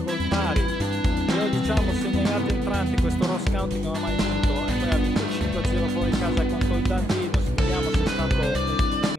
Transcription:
Already playing: E3 G3 C4 E4 B4
0.08 E4, clap, closed hi-hat
0.20 E2 G3 C4 E4 B4, closed hi-hat
0.32 E2, snare, clap
0.44 closed hi-hat
0.56 kick, closed hi-hat
0.68 closed hi-hat
0.80 G2 D4, closed hi-hat
0.93 closed hi-hat
1.04 E2 G3 C4 E4 B4, kick, closed hi-hat
1.17 closed hi-hat
1.29 E3 C4, snare, clap
1.41 closed hi-hat
1.53 B2 E3, closed hi-hat
1.65 D2, closed hi-hat
1.77 E2 G3 B3 C4 E4 A4, kick, closed hi-hat
1.89 closed hi-hat
2.01 clap, closed hi-hat
2.13 E2 G3 C4 E4 B4, closed hi-hat
2.25 G2, snare, clap, tambourine
2.37 C3 G3 E4 B4, closed hi-hat
2.50 kick, closed hi-hat
2.62 closed hi-hat
2.74 E2, closed hi-hat
2.86 closed hi-hat
2.98 E2, kick, closed hi-hat
3.10 closed hi-hat
3.22 E3, snare, clap, tambourine
3.35 closed hi-hat
3.46 G1 G2 G3 D4 F4 A4, kick, closed hi-hat
3.53 B4
3.58 F1, closed hi-hat
3.71 G1, closed hi-hat
3.83 closed hi-hat
3.95 D4, clap, closed hi-hat
4.07 G1 G3 D4 F4 D5, closed hi-hat
4.19 G1, snare, clap, tambourine
4.31 closed hi-hat
4.43 kick, closed hi-hat
4.56 closed hi-hat
4.68 A1 B3, closed hi-hat
4.80 closed hi-hat
4.92 G1 G3 D4 F4 B4, kick, closed hi-hat
5.04 closed hi-hat
5.16 G2 A3, snare, clap, tambourine
5.28 closed hi-hat
5.41 D2 G2 A3, closed hi-hat
5.53 F1, closed hi-hat
5.64 G1 G3 B3 D4 F4 B4, kick, closed hi-hat
5.77 closed hi-hat
5.89 clap, closed hi-hat
6.00 G1 G3 D4 F4 B4, closed hi-hat
6.13 A1, snare, clap, tambourine
6.24 G3 D4 F4 B4, closed hi-hat
6.37 kick, closed hi-hat
6.49 closed hi-hat
6.61 G1, kick, closed hi-hat
6.74 closed hi-hat
6.85 G1, kick, closed hi-hat
6.98 closed hi-hat
7.10 G2, snare, clap, tambourine
7.22 closed hi-hat
7.34 G1, kick, open hi-hat
7.46 B1, closed hi-hat
7.58 C2 C3 G3 C4 D4 E4 A4 C5, kick, crash
7.71 closed hi-hat
7.83 closed hi-hat
7.94 E2 G3 C4 D4 E4 A4 C5, kick, closed hi-hat
8.07 B4, snare, clap, tambourine
8.19 C2, closed hi-hat
8.31 C3, kick, closed hi-hat
8.42 G3 C4 D4 E4 C5, closed hi-hat
8.55 C2 D5, closed hi-hat
8.67 closed hi-hat
8.79 kick, closed hi-hat
8.91 closed hi-hat
9.04 D5, snare, clap, tambourine

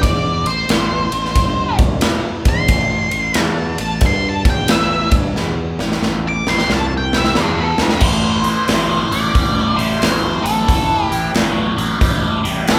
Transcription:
0.01 E2 D5, kick, ride
0.46 A1 C5, ride
0.69 A1, snare, ride
1.12 A1, ride
1.25 snare
1.35 G1, kick, ride
1.79 C2, kick, ride
2.01 muted fingered electric bass stroke, snare, ride
2.45 E2 C6, kick, ride
2.68 A1, kick, ride
3.11 A1, ride
3.34 E2, snare, ride
3.41 A5
3.78 A1 A5, ride
4.01 G2, kick, ride
4.06 C6
4.29 A5
4.45 E2, kick, ride
4.50 G5
4.68 A1 E5, snare, ride
5.11 G2, kick, ride
5.35 E2, snare
5.79 A1, snare
5.92 snare
6.02 A1, snare
6.28 D6
6.46 A1 C6, snare
6.58 snare
6.69 C2, snare
6.74 A5
6.97 G5
7.13 snare
7.18 E5
7.24 snare
7.35 E2 B4, snare
7.40 D5
7.63 A4
7.78 D2 C5, snare
7.89 snare
8.00 A1 A2 E3, kick, crash
8.43 A2 E3, open hi-hat
8.68 A1 A2 F#3, snare, open hi-hat
9.11 A1 A2 F#3 D5, open hi-hat
9.33 A1 A2 G3, kick, open hi-hat
9.77 A1 A2 G3 C5, open hi-hat
10.00 A1 A2 F#3 C5, snare, open hi-hat
10.42 A1 A2 F#3 A4, open hi-hat
10.66 A1 A2 E3, kick, open hi-hat
11.04 G4
11.09 A1 A2 E3, open hi-hat
11.34 A1 A2 F#3, snare, open hi-hat
11.76 A1 A2 F#3, open hi-hat
12.00 A1 A2 G3, kick, open hi-hat
12.43 A1 A2 G3, open hi-hat
12.65 A2 F#3 A4, snare, open hi-hat
12.69 A1

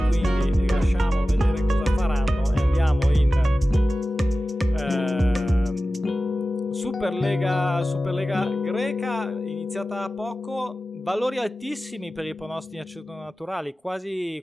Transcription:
Already playing: G#1 G#3 F#4 A#4 B4
0.13 shaker
0.22 F#1 F#3 A#3 C#4 F4 F#4 A#4 C#5, low conga, shaker
0.27 A#4
0.41 low bongo, shaker
0.53 kick, shaker
0.69 F1 F#4 A#4 C#5, finger snap, cross-stick, low bongo, shaker
0.82 kick, high bongo, shaker
1.00 F#1 A#4, shaker
1.11 C#5, high bongo, shaker
1.29 F#1, high bongo, shaker
1.38 G#1 G#3 F#4 G#4 A#4, kick, shaker
1.43 B4
1.57 shaker
1.70 C#5, shaker
1.86 F#1 B4, finger snap, kick, cross-stick, shaker
1.98 shaker
2.16 shaker
2.28 G#1 D#5, finger snap, kick, cross-stick, shaker
2.45 shaker
2.54 C#2 C#3 C#4 F4 C#5, kick, shaker
2.59 B4
2.75 shaker
2.87 shaker
3.02 B1, finger snap, cross-stick, shaker
3.15 kick, shaker
3.32 B1 B4, shaker
3.44 C#5, shaker
3.61 F#1, shaker
3.71 G#3 F#4 A#4, kick, shaker
3.76 B4
3.90 shaker
4.02 shaker
4.19 finger snap, kick, cross-stick, shaker
4.31 shaker
4.49 shaker
4.61 finger snap, kick, cross-stick, shaker
4.78 shaker
4.87 F#3 C#4 F4, shaker
4.92 A4
4.99 A#4
5.08 shaker
5.19 kick, shaker
5.35 finger snap, cross-stick, shaker
5.48 kick, shaker
5.66 shaker
5.77 shaker
5.94 shaker
6.04 G#3 F#4 A#4
6.09 B4
6.94 F#5
7.20 C#3 C#4 F4 F5
7.25 B4
7.52 D#5
7.81 C#5
8.35 G#3 F#4
8.41 A#4 B4

